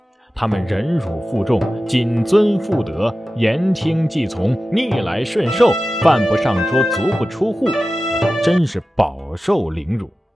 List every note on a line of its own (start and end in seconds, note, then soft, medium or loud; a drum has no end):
0.51 4.89 A2 soft
0.51 4.90 E3 medium
0.51 frame drum medium
1.07 frame drum medium
1.43 frame drum soft
1.61 frame drum medium
2.17 frame drum medium
2.53 frame drum soft
2.72 frame drum medium
3.27 frame drum soft
3.63 frame drum soft
3.81 frame drum medium
4.00 frame drum soft
4.36 frame drum medium
4.91 8.58 A2 medium
4.91 8.58 E3 medium
4.91 frame drum medium
5.46 6.02 E5 loud
5.46 frame drum medium
6.01 6.56 D5 medium
6.01 frame drum medium
6.56 6.93 C5 medium
6.56 frame drum medium
6.93 7.12 E5 medium
7.12 frame drum medium
7.66 7.73 E5 medium
7.66 frame drum medium
7.73 7.81 D5 medium
7.80 8.22 E5 medium
8.22 8.58 D5 medium
8.22 frame drum medium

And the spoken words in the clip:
她们忍辱负重，谨遵妇德，言听计从，逆来顺受，饭不上桌，足不出户，那真是饱受凌辱。